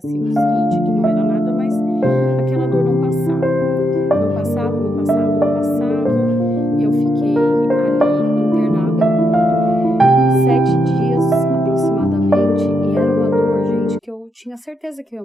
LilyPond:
\new Staff \with { instrumentName = "Grand piano" } { \time 3/4 \key d \minor \tempo 4 = 90 << { r8 f''4 e''4. | c''4 g'4 c''4 | d''4. e''8 d''4 | c''2 bes'8 c''8 |
d''4. e''8 f''4 | g''2 e''8 r8 | r8 d''4 c''8 bes'4 | } \\ { d16 a16 d'16 f'16 f16 a16 d'16 f'8 a16 d'16 f'16 | c16 c'16 g'16 e'16 e16 c'16 g'16 e'8 c'16 g'16 e'16 | g,16 d16 bes16 a'16 g16 d16 bes16 a'8 d16 bes16 a'16 | bes,16 bes16 f'16 d'16 d16 bes16 f'16 d'8 bes16 f'16 d'16 |
d16 a16 f'16 e'16 e16 a16 f'16 e'8 a16 f'16 e'16 | c16 c'16 g'16 e'16 e16 c'16 g'16 e'8 c'16 g'16 e'16 | g,16 g16 bes16 a'16 d16 g16 bes16 a'8 g16 bes16 a'16 | } >> }